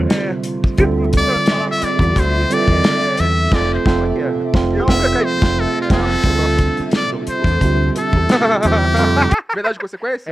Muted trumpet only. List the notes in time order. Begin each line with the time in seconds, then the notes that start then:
1.17 D5
1.71 E5
1.84 D5
2.19 C5
2.53 D5
3.20 E5
3.54 D5
3.74 C5
4.90 E5
5.24 C5
5.60 A4
5.82 F4
5.93 A4
6.96 D5
7.29 C5
7.98 A4
8.66 G4